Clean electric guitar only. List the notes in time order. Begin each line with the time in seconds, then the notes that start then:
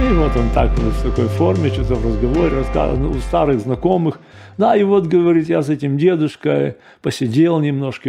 Already playing: E3
0.00 A#3 C4 G4
2.34 E3 A#3 C4 G4
3.12 E3 A#3 C4
3.17 A4
5.90 E3 A#3 C4 A4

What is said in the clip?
и вот он так в такой форме, что-то в разговоре рассказывал у старых знакомых. Да, и вот, говорит, я с этим дедушкой посидел немножко,